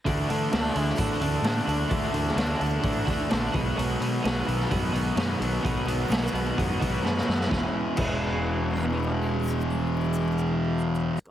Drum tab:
CC |----------------|----------------|----------------|----------------|
HH |o-o-o-o-o-o-o-o-|o-o-o-o-o-o-o-o-|o-o-o-o-o-o-o-o-|o-o-o-o-o-o-----|
SD |----o--o----o---|---oo-------o---|----o--o----o---|----o-------oooo|
BD |o-------o-------|o-------o-o---o-|--------o-------|o-------o-o-----|

CC |----x-----------|----------------|
HH |----------------|----------------|
SD |o---------------|----------------|
BD |o---o-----------|----------------|